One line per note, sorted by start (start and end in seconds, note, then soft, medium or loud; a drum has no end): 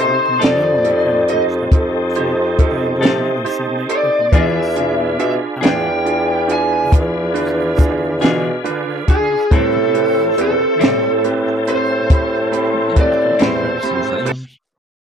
0.00 0.18 C3 medium
0.00 4.28 C4 medium
0.00 0.30 D#4 soft
0.00 4.28 D#4 medium
0.00 0.30 G4 soft
0.00 4.27 G4 medium
0.00 0.30 A4 medium
0.00 4.28 A4 medium
0.00 0.39 C5 medium
0.40 1.68 F2 medium
0.40 0.68 F3 soft
0.40 0.67 C4 soft
0.40 0.67 D#4 medium
0.40 0.73 D#4 soft
0.40 0.74 G4 soft
0.40 0.66 A4 medium
0.40 0.74 A4 soft
0.40 closed hi-hat medium
0.44 1.30 D5 medium
0.44 snare medium
0.84 1.17 D#4 soft
0.84 1.17 G4 soft
0.84 1.17 A4 medium
0.84 closed hi-hat medium
1.28 1.61 D#4 medium
1.28 1.61 G4 soft
1.28 1.61 A4 soft
1.28 1.42 D#5 medium
1.28 closed hi-hat medium
1.72 2.98 F2 medium
1.72 2.05 D#4 soft
1.72 2.05 G4 soft
1.72 2.04 A4 soft
1.72 kick loud
1.72 closed hi-hat medium
2.15 2.48 D#4 medium
2.15 2.48 G4 medium
2.15 2.48 C5 medium
2.15 closed hi-hat medium
2.59 2.91 D#4 medium
2.59 2.91 G4 medium
2.59 2.91 A4 medium
2.59 kick medium
2.59 closed hi-hat medium
3.01 3.42 C3 medium
3.01 3.29 F3 medium
3.01 3.28 C4 medium
3.01 3.34 D#4 medium
3.01 3.28 D#4 medium
3.01 3.34 G4 medium
3.01 3.27 A4 medium
3.01 3.34 A4 medium
3.01 closed hi-hat medium
3.05 snare loud
3.45 3.78 D#4 medium
3.45 3.78 G4 medium
3.45 3.78 C5 medium
3.45 closed hi-hat medium
3.89 4.21 D#4 soft
3.89 4.21 G4 soft
3.89 4.21 A4 medium
3.89 4.33 D5 medium
3.89 closed hi-hat medium
4.32 5.15 E2 loud
4.32 4.58 E3 medium
4.32 4.58 D4 medium
4.32 4.65 D4 medium
4.32 9.47 D4 medium
4.32 9.47 F4 medium
4.32 4.65 F4 medium
4.32 4.59 F4 medium
4.32 4.65 G#4 medium
4.32 9.47 G#4 medium
4.32 4.59 G#4 medium
4.32 9.47 B4 medium
4.32 5.19 E5 medium
4.32 kick medium
4.32 closed hi-hat medium
4.75 5.08 D4 soft
4.75 5.08 F4 soft
4.75 5.08 G#4 medium
4.75 closed hi-hat medium
5.19 5.39 B2 medium
5.19 5.51 D4 medium
5.19 5.51 F4 soft
5.19 5.51 G#4 medium
5.19 5.32 E5 medium
5.19 closed hi-hat medium
5.61 6.88 E2 medium
5.61 5.89 E3 medium
5.61 5.94 D4 soft
5.61 5.88 D4 medium
5.61 5.95 F4 soft
5.61 5.88 F4 medium
5.61 5.88 G#4 medium
5.61 5.95 G#4 medium
5.61 6.51 G5 medium
5.61 closed hi-hat medium
5.66 snare loud
6.05 6.38 D4 soft
6.05 6.38 F4 soft
6.05 6.38 G#4 medium
6.05 closed hi-hat medium
6.48 6.81 D4 medium
6.48 6.81 F4 soft
6.48 6.81 G#4 medium
6.48 closed hi-hat medium
6.52 6.91 G#5 medium
6.91 8.18 E2 medium
6.91 7.24 D4 soft
6.91 7.24 F4 soft
6.91 7.24 G#4 medium
6.91 kick loud
6.91 closed hi-hat medium
7.34 7.67 D4 medium
7.34 7.67 F4 medium
7.34 7.67 B4 medium
7.34 closed hi-hat medium
7.77 8.10 D4 medium
7.77 8.11 F4 medium
7.77 8.10 G#4 medium
7.77 kick medium
7.77 closed hi-hat medium
8.21 8.62 B2 medium
8.21 8.48 E3 medium
8.21 8.54 D4 medium
8.21 8.48 D4 medium
8.21 8.54 F4 medium
8.21 8.48 F4 medium
8.21 8.47 G#4 medium
8.21 8.54 G#4 medium
8.21 snare medium
8.21 closed hi-hat medium
8.64 8.97 D4 medium
8.64 8.97 F4 medium
8.64 8.97 B4 medium
8.64 closed hi-hat medium
9.07 9.40 D4 soft
9.07 9.40 F4 soft
9.07 9.40 G#4 medium
9.07 9.53 G#4 medium
9.07 kick medium
9.07 closed hi-hat medium
9.50 9.77 A2 medium
9.50 10.33 A2 loud
9.50 9.77 G3 medium
9.50 9.83 C4 medium
9.50 14.32 C4 medium
9.50 9.78 C4 medium
9.50 14.32 E4 medium
9.50 9.78 E4 medium
9.50 14.32 G4 medium
9.50 9.84 G4 soft
9.50 14.32 A4 medium
9.50 9.83 B4 medium
9.50 kick medium
9.50 closed hi-hat medium
9.54 10.41 A4 loud
9.94 10.27 C4 soft
9.94 10.27 G4 soft
9.94 10.27 B4 medium
9.94 closed hi-hat medium
10.37 10.57 E2 medium
10.37 10.70 C4 soft
10.37 10.70 G4 soft
10.37 10.70 B4 medium
10.37 closed hi-hat medium
10.42 11.22 A4 medium
10.79 12.06 A2 medium
10.79 11.07 A2 medium
10.79 11.07 G3 soft
10.79 11.06 C4 medium
10.79 11.13 C4 medium
10.79 11.06 E4 medium
10.79 11.13 G4 soft
10.79 11.13 D5 medium
10.79 closed hi-hat medium
10.84 snare medium
11.24 11.56 C4 soft
11.24 11.56 G4 soft
11.24 11.56 B4 medium
11.24 closed hi-hat soft
11.67 12.00 C4 soft
11.67 12.00 G4 soft
11.67 12.00 C5 medium
11.67 12.93 C5 medium
11.67 closed hi-hat medium
12.10 13.35 A2 medium
12.10 12.43 C4 soft
12.10 12.43 G4 soft
12.10 12.43 B5 soft
12.10 kick loud
12.10 closed hi-hat medium
12.52 12.85 C4 medium
12.52 12.85 G4 soft
12.52 12.85 B5 medium
12.52 closed hi-hat medium
12.96 13.28 C4 medium
12.96 13.28 G4 soft
12.96 13.28 B4 medium
12.96 kick medium
12.96 closed hi-hat medium
13.00 13.38 D5 medium
13.39 13.79 E2 medium
13.39 13.66 A2 medium
13.39 13.65 G3 medium
13.39 13.65 C4 medium
13.39 13.72 C4 medium
13.39 13.65 E4 medium
13.39 13.72 G4 soft
13.39 13.72 B5 medium
13.39 snare loud
13.39 closed hi-hat medium
13.43 14.30 C5 medium
13.83 14.15 C4 medium
13.83 14.15 G4 soft
13.83 14.15 B5 medium
13.83 closed hi-hat medium
14.25 14.32 C4 soft
14.25 14.32 G4 soft
14.25 14.32 B4 medium
14.25 closed hi-hat medium